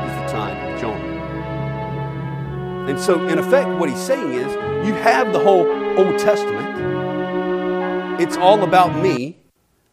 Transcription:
Already playing: C#2 C#3 E3 G#3 E4 F#4 C#5 E5
0.12 C#3
0.21 C#3
0.29 C#3
0.37 C#3
0.45 C#3
0.53 C#3
0.61 C#3
0.69 C#3
0.77 C#3 E4
0.85 C#3
0.93 C#3
1.01 C#3
1.09 C#3
1.18 C#3
1.25 C#3
1.33 C#3 A4
1.41 C#3
1.49 C#3
1.58 C#3
1.65 C#3
1.73 C#3
1.82 C#3
1.90 C#3
1.99 C#3
2.06 C#3
2.15 C#3
2.23 C#3
2.31 C#3
2.39 C#3
2.47 C#2 F#3 F#4
3.56 E5 C#6
4.11 E3 E4
4.36 G#3 G#4
4.62 F#1 A3 C#4 A4
5.70 G#3 G#4 F#5 A5 C#6
6.76 F#1 F#3 D#4 F#4
7.82 D#4 G#5 C6
8.34 E3 E4
8.85 F#1 D#3 C4 D#4

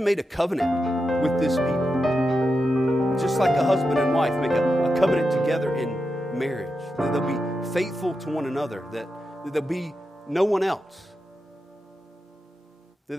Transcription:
0.60 F2 F5
0.72 F3
0.86 A4
0.98 C4
1.09 C5
1.22 F3
1.34 A4
1.46 C4
1.57 C3 D5
1.70 F3
1.81 A4
1.94 C4
2.03 C3 D#5
2.17 C4
2.30 G4
2.42 A#4
2.64 C4
2.76 G4
2.88 A#4
3.00 G3
3.11 C4
3.23 G4
3.35 A#4
3.45 D3 F5
3.60 C4
3.71 F4
3.85 A4
3.96 D5
4.12 C4
4.25 F4
4.38 A4
4.50 F3 C5
4.64 C4
4.79 F4
4.95 A4
5.04 D3 F3 A#3 A4 C5
5.66 A#4
6.98 A#2 F3 D4 F4 A4 D5

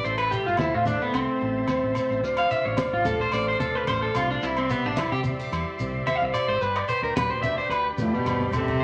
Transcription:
0.04 A1 A2 E4 C5 E5 A5, muted conga, shekere
0.18 B4, low agogo
0.31 E4 G4, shekere
0.46 G1 F4, shekere
0.57 C4 E4, muted conga, high conga, low agogo, shekere
0.74 A2 F4
0.85 A3 D4 E4, high conga, shekere
1.01 B3, shekere
1.13 C2 C4, muted conga, low agogo, shekere
1.40 A1 E3 E4, muted conga
1.68 C5, high conga, low agogo, shekere
1.83 A1
1.95 C4, low agogo, shekere
2.11 A1, shekere
2.23 D2 D3 C5 D5 F5 C6, muted conga, shekere
2.37 F5, low agogo
2.50 F4 E5, shekere
2.65 A1 C#5
2.77 C5, muted clean electric guitar stroke, muted conga, high conga, low agogo, shekere
2.93 A1 F4
3.04 A3 F4 A4, high conga, low conga, shekere
3.20 C5, shekere
3.32 A1 C4 D5, muted conga, low agogo, shekere
3.48 C5
3.60 A2 F4 A4, muted conga, high conga, shekere
3.75 B4
3.87 A1 C5, high conga, low agogo, shekere
4.02 A4
4.15 C2 D3 F4, low agogo, shekere
4.31 D4, shekere
4.43 C2 C3 G3 E4 D5 E5, muted conga, shekere
4.57 C4, low agogo
4.70 B3 G4, shekere
4.85 A1 D4, shekere
4.96 G3 E4, muted conga, high conga, low agogo, shekere
5.12 C3 G4
5.24 G3 E4, high conga, shekere
5.39 G4, shekere
5.51 E2 E4, muted conga, low agogo, shekere
5.79 C2 C3 G4, muted conga, shekere
6.07 C5 E5, high conga, low agogo, shekere
6.15 F5
6.22 C2, muted clean electric guitar stroke
6.34 E4 D5, low agogo, shekere
6.48 G#1 C5, shekere
6.61 G1 B4 G5 B5, muted steel-string acoustic guitar stroke, muted conga, shekere
6.76 D5, low agogo
6.88 B4 C5, shekere
7.02 D2 A#4, shekere
7.16 G4 B4, muted conga, high conga, low conga, low agogo, shekere
7.29 D2 C5
7.43 D4 B4 E5, high conga, shekere
7.58 C5, shekere
7.69 D2 G4 B4, muted conga, low agogo, shekere
7.97 F1 A2 D3 B4, muted conga, high conga, shekere
8.02 F4
8.13 B2 G4, shekere
8.24 G1 F3, high conga, low agogo, shekere
8.41 high conga
8.51 A1 C3 G3, low conga, low agogo, shekere
8.57 A4
8.68 low conga, shekere
8.79 A1

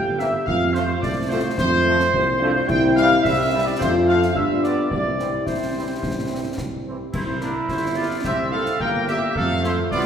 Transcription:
Already playing: G1 G4 G5
0.18 E3 A#3 C4 E4 E5, snare
0.46 F2 F4 F5, concert bass drum
0.74 F3 A3 C4 F4 C5, snare
1.02 C2 A3 D5, concert bass drum, snare
1.28 F3 A3 C4 F4 C5
1.57 F2 C5, concert bass drum, snare
1.85 F3 A3 C4 F4
2.00 snare
2.13 C2 C4, concert bass drum
2.40 F3 A3 C4 D4 F4
2.67 C2 G3 C4 E4 G5, concert bass drum, crash
2.96 E3 G3 F5, snare
3.23 C2 G3 C4 E4 E5, concert bass drum, snare
3.52 E3 G3
3.65 D5
3.79 F2 A3 C4 F4 C5, concert bass drum, snare
4.07 F3 A3 F5
4.22 snare
4.35 G2 G3 B3 D4 F4 E5, concert bass drum
4.63 F3 B3 D5, snare
4.91 C2 G3 C4 E4 D5, concert bass drum
5.19 E3 C4, snare
5.45 C2 G3 C4 E4 C5, concert bass drum, snare
5.77 E3 C4
6.02 C2, concert bass drum, snare
6.31 E3 C4
6.58 C2, concert bass drum, snare
6.86 E3 C4
7.13 C2 E4 C5, concert bass drum, crash
7.40 G3 A#3 D4 E4 A#4, snare
7.69 G1 E4 C5, concert bass drum, snare
7.96 G3 A#3 E4 F4 D5
8.24 C2 C4 G4 E5, concert bass drum, snare
8.51 G3 A#3 E4 A4 F5
8.66 snare
8.80 G1 A#3 A#4 G5, concert bass drum
9.07 G3 A#3 E4 G4 E5, snare
9.35 F2 A3 A4 F5, concert bass drum
9.63 F3 A3 E4 F4 C5, snare
9.90 C2 B3 F4 D5, concert bass drum, snare

